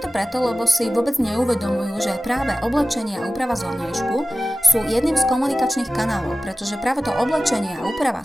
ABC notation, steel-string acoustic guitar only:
X:1
M:3/4
L:1/8
Q:"Swing" 1/4=156
K:F
V:1 name="Steel-string acoustic guitar"
z2 [A,CEF] z [A,CEF] z | [K:Fm] z2 [F,A,CF] z [F,A,CF] z | z2 [F,B,DF] z [F,B,DF] z | z2 [G,B,DG] z [G,B,DG] z |
z2 [G,C=EG] z [G,CEG] z | z2 [A,DFA] z [A,DFA] z | z2 [=B,=DFG] z [B,DFG] z |]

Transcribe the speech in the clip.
to preto, lebo si vôbec neuvedomujú, že práve oblečenie a úprava zovňajšku sú jedným z komunikačných kanálov, pretože práve to oblečenie a úprava